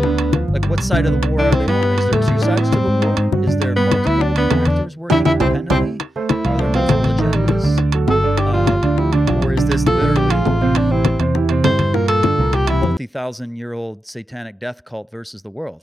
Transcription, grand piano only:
0.04 0.28 D3 medium
0.04 0.29 D4 medium
0.34 0.58 F3 medium
0.34 0.59 F4 medium
0.63 0.88 G3 medium
0.63 0.88 G4 medium
0.93 1.06 D3 medium
0.93 1.06 D4 medium
1.08 1.33 B3 medium
1.08 1.33 B4 medium
1.37 1.62 E3 medium
1.37 1.62 E4 medium
1.68 1.92 G3 medium
1.68 1.93 G4 medium
1.98 2.10 B3 medium
1.98 2.10 B4 medium
2.13 2.37 G3 medium
2.13 2.37 G4 medium
2.43 2.67 E3 medium
2.43 2.67 E4 medium
2.73 2.97 G3 medium
2.73 2.98 G4 medium
3.03 3.27 D#4 medium
3.03 3.27 D#5 medium
3.33 3.45 F#3 medium
3.33 3.45 F#4 medium
3.47 3.72 D4 medium
3.47 3.72 D5 medium
3.77 4.02 G3 medium
3.77 4.02 G4 medium
4.07 4.31 B3 medium
4.07 4.31 B4 medium
4.37 4.49 D4 medium
4.37 4.49 D5 medium
4.51 4.76 B3 medium
4.51 4.76 B4 medium
5.11 5.21 D4 medium
5.11 5.21 E4 loud
5.11 5.21 G4 medium
5.26 5.36 D4 medium
5.26 5.36 E4 medium
5.26 5.35 G4 medium
5.41 5.51 C4 medium
5.41 5.51 E4 medium
5.41 5.51 G4 loud
5.71 5.80 C4 medium
5.71 5.80 E4 medium
5.71 5.80 G4 medium
6.16 6.40 A3 medium
6.16 6.40 A4 medium
6.16 6.40 C5 medium
6.45 6.57 F3 medium
6.45 6.57 F4 medium
6.45 6.58 F5 medium
6.60 6.72 A3 medium
6.60 6.72 A4 medium
6.60 6.72 C5 medium
6.75 6.87 F3 medium
6.75 6.87 F4 medium
6.75 6.87 F5 medium
6.90 7.14 A3 medium
6.90 7.14 A4 medium
6.90 7.14 C5 medium
7.19 7.43 D#3 medium
7.19 7.43 D#4 medium
7.19 7.44 D#5 medium
7.48 7.61 G3 medium
7.48 7.61 G4 medium
7.48 7.61 A4 medium
7.64 7.88 D3 medium
7.64 7.88 D4 medium
7.64 7.88 D5 medium
7.94 8.18 F#3 medium
7.94 8.18 F#4 medium
7.94 8.18 A4 medium
8.24 8.48 D3 medium
8.24 8.48 D4 medium
8.24 8.48 D5 medium
8.53 8.77 F3 medium
8.53 8.78 F4 medium
8.53 8.78 G4 medium
8.83 8.95 D3 medium
8.83 8.95 D4 medium
8.83 8.95 D5 medium
8.98 9.10 F3 medium
8.98 9.10 F4 medium
8.98 9.10 G4 medium
9.13 9.25 D3 medium
9.13 9.25 D4 medium
9.13 9.25 D5 medium
9.27 9.52 F3 medium
9.27 9.52 F4 medium
9.27 9.52 G4 medium
9.57 9.81 D3 medium
9.57 9.82 D4 medium
9.57 9.82 D5 medium
9.87 9.99 F3 medium
9.87 9.99 F4 medium
9.87 9.99 A4 medium
10.01 10.26 D3 medium
10.01 10.26 D4 medium
10.01 10.26 D5 medium
10.31 10.56 F3 medium
10.31 10.56 F4 medium
10.31 10.56 G#4 medium
10.61 10.85 C3 medium
10.61 10.86 C4 medium
10.61 10.86 C5 medium
10.91 11.15 E3 medium
10.91 11.15 E4 medium
10.91 11.15 G4 medium
11.20 11.33 C3 medium
11.20 11.33 C4 medium
11.20 11.33 C5 medium
11.35 11.47 E3 medium
11.35 11.48 E4 medium
11.35 11.48 G4 medium
11.50 11.62 C3 medium
11.50 11.62 C4 medium
11.50 11.62 C5 medium
11.65 11.89 E3 medium
11.65 11.89 E4 medium
11.65 11.89 G4 medium
11.94 12.18 A#2 medium
11.94 12.19 A#3 medium
11.94 12.19 A#4 medium
12.23 12.36 D3 medium
12.23 12.36 D4 medium
12.23 12.37 F4 medium
12.39 12.63 A#2 medium
12.39 12.63 A#3 medium
12.39 12.64 A#4 medium
12.68 12.93 E3 medium
12.68 12.93 E4 medium
12.68 12.93 G4 medium

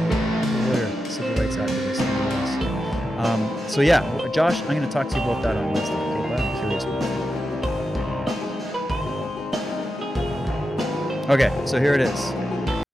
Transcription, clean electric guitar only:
0.00 0.14 A5 loud
0.10 0.70 A3 medium
0.10 0.70 A4 medium
0.73 1.17 D4 medium
0.73 1.17 D5 medium
1.22 1.35 C4 medium
1.22 1.35 C5 medium
1.36 2.26 C4 medium
1.36 2.26 C5 medium
2.61 3.20 A4 medium
3.25 3.73 C5 medium
3.73 3.88 G#4 medium
3.88 4.19 A4 medium
4.19 4.78 C5 medium
5.15 5.76 G4 medium
5.76 6.25 A#4 medium
6.24 6.40 F4 medium
6.39 6.70 G4 medium
6.71 7.29 A#4 medium
7.63 8.27 C5 medium
8.27 8.74 D#5 medium
8.74 8.90 B4 medium
8.90 9.49 C5 medium
9.53 10.01 D#5 medium
10.01 10.15 G#4 medium
10.17 10.75 G#4 medium
10.79 11.10 B4 medium
11.10 12.32 C5 medium
12.68 12.83 A4 medium

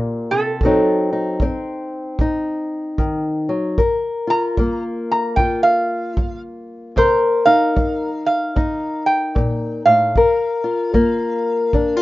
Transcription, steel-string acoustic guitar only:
0.00 0.32 A#2 medium
0.00 0.63 A#3 medium
0.00 0.59 F4 medium
0.00 0.62 G4 medium
0.31 0.62 C3 medium
0.63 1.36 D3 medium
0.63 1.41 F#3 medium
0.63 1.41 C4 medium
0.63 1.11 D#4 medium
1.13 2.20 D#4 medium
1.42 2.15 F#3 medium
1.42 3.76 C4 medium
2.20 2.94 A2 medium
2.20 3.76 D#4 medium
2.98 3.48 D#3 medium
3.49 3.79 F#3 medium
3.78 4.52 G2 medium
3.78 6.98 A#4 medium
4.27 5.38 F4 medium
4.58 5.32 G3 medium
4.58 8.09 A#3 medium
5.39 6.12 D3 medium
5.39 6.94 F4 medium
6.18 6.91 G3 medium
6.96 7.70 C3 medium
6.96 10.17 A#4 medium
7.47 8.56 D#4 medium
7.76 8.50 G3 medium
8.56 9.29 G2 medium
8.56 10.11 D#4 medium
9.35 9.84 A#2 medium
9.86 10.15 A2 medium
10.17 10.89 G2 medium
10.17 12.02 A#4 medium
10.64 11.74 F4 medium
10.93 11.67 G3 medium
10.93 12.02 A#3 medium
11.74 12.02 D3 medium
11.74 11.97 D4 medium
11.97 12.02 F4 medium

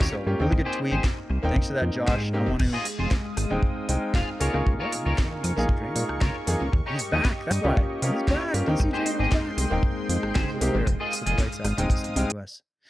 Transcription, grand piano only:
0.00 0.24 A#3 medium
0.00 0.24 C#4 medium
0.00 0.24 F4 medium
0.00 0.24 G4 medium
0.26 0.37 A#3 medium
0.26 0.37 C#4 medium
0.26 0.37 F4 medium
0.26 0.37 G4 medium
0.39 1.40 A#3 medium
0.39 1.40 C4 medium
0.39 1.41 D#4 medium
0.39 1.41 G5 medium
1.43 2.30 A#3 medium
1.43 2.30 C4 medium
1.43 2.31 D#4 medium
1.43 2.31 G5 medium
2.33 2.46 A#3 medium
2.33 2.46 C4 medium
2.33 2.46 D#4 medium
2.33 2.46 G4 medium
3.50 3.86 G#3 medium
3.50 3.86 C4 medium
3.50 3.86 D#4 medium
3.50 3.86 G5 medium
3.88 4.37 G#3 medium
3.88 4.38 C4 medium
3.88 4.38 D#4 medium
3.88 4.38 G5 medium
4.40 4.51 A#3 medium
4.40 4.51 D#4 medium
4.40 4.51 F4 medium
4.40 4.51 G#4 medium
4.53 5.54 A#3 medium
4.53 5.54 D#4 medium
4.53 5.55 F4 medium
4.53 5.55 G#4 medium
5.57 6.44 A#3 medium
5.57 6.44 D#4 medium
5.57 6.45 F4 medium
5.57 6.45 G#4 medium
6.47 6.60 A#3 medium
6.47 6.60 D#4 medium
6.47 6.60 F4 medium
6.47 6.60 G#4 loud
7.64 7.99 A#3 medium
7.64 8.00 C#4 medium
7.64 8.00 F4 medium
7.64 8.00 G4 medium
8.02 8.51 A#3 medium
8.02 8.51 C#4 medium
8.02 8.51 F4 medium
8.02 8.52 G4 medium
8.54 8.64 A#3 medium
8.54 8.64 C#4 medium
8.54 8.65 F4 medium
8.54 8.65 G4 medium
8.67 9.68 A#3 medium
8.67 9.68 C4 medium
8.67 9.68 D#4 medium
8.67 9.69 G5 medium
9.70 10.58 A#3 medium
9.70 10.58 C4 medium
9.70 10.58 D#4 medium
9.70 10.59 G5 medium
10.61 10.73 A#3 medium
10.61 10.74 C4 medium
10.61 10.74 D#4 medium
10.61 10.74 G4 loud
11.77 12.13 G#3 medium
11.77 12.13 C4 medium
11.77 12.13 D#4 medium
11.77 12.14 G5 medium
12.16 12.32 G#3 medium
12.16 12.32 C4 medium
12.16 12.32 D#4 medium
12.16 12.32 G5 medium

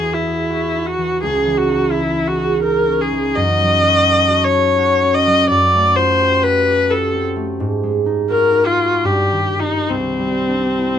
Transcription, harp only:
0.00 1.25 E2 soft
0.00 0.96 E3 soft
0.00 2.14 E4 soft
0.00 0.49 F#4 soft
0.00 0.26 G#4 soft
0.27 1.90 G#4 soft
0.50 1.24 F#4 soft
0.75 1.67 D#4 soft
0.98 1.24 E3 soft
1.23 3.40 C#2 soft
1.46 3.11 E3 soft
1.68 2.61 D#4 soft
1.91 2.37 G#4 soft
2.15 3.40 E4 soft
2.38 3.40 G#4 soft
2.63 5.53 D#4 soft
2.87 5.02 C#4 soft
3.12 3.40 E3 soft
3.37 5.50 F#2 medium
3.61 5.25 F#3 soft
3.84 4.29 F#4 soft
4.07 4.53 A4 soft
4.30 4.77 F#4 soft
4.54 6.43 A4 soft
4.79 5.53 F#4 soft
5.03 5.53 C#4 soft
5.26 5.53 F#3 soft
5.51 7.63 F#2 soft
5.75 7.35 A3 soft
5.97 6.89 F4 soft
6.20 6.66 G4 soft
6.44 7.63 A4 soft
6.67 7.63 G4 soft
6.90 7.63 F4 soft
7.14 9.10 C4 soft
7.36 7.63 A3 soft
7.60 9.09 G#2 soft
7.83 9.09 G#3 soft
8.06 8.53 D#4 soft
8.30 8.78 F#4 soft
8.54 9.59 D#4 soft
8.79 9.09 F#4 soft
9.04 9.92 G2 soft
9.32 9.93 D#3 soft
9.60 9.93 D#4 soft
9.60 9.93 F4 soft
9.89 10.98 C2 soft
10.19 10.98 G3 soft
10.49 10.98 D4 soft
10.78 10.98 E4 soft

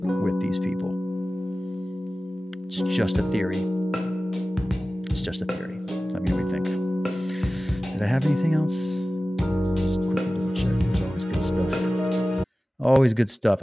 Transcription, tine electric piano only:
0.02 2.72 F#3 medium
0.02 2.73 C#4 medium
0.07 2.74 F#4 medium
0.07 2.75 B4 medium
2.77 3.13 F#3 medium
2.77 3.16 C#4 medium
2.77 3.17 F#4 soft
2.77 3.17 B4 medium
3.14 5.84 F#3 medium
3.14 5.85 D#4 medium
3.19 5.86 G#4 medium
3.19 5.87 A#4 medium
5.89 6.24 F#3 medium
5.89 6.28 D#4 soft
5.89 6.29 G#4 soft
5.89 6.29 C#5 medium
6.26 8.17 F#3 medium
6.26 8.19 C#4 medium
6.30 8.20 F#4 medium
6.30 8.21 B4 medium
8.22 9.38 F#3 soft
8.22 9.40 C#4 soft
8.22 9.40 F#4 soft
8.22 9.41 B4 medium
9.39 10.85 F#3 medium
9.39 10.86 D#4 medium
9.39 10.86 G#4 medium
9.39 10.87 A#4 loud
11.34 12.07 F#3 medium
11.34 12.07 D#4 medium
11.34 11.74 G#4 medium
11.34 11.44 A4 medium
11.43 11.74 A#4 medium
11.74 11.98 A#4 medium
11.74 11.97 C#5 medium
11.99 12.35 D#5 medium
12.38 12.44 F#4 soft
12.38 12.44 A#4 medium

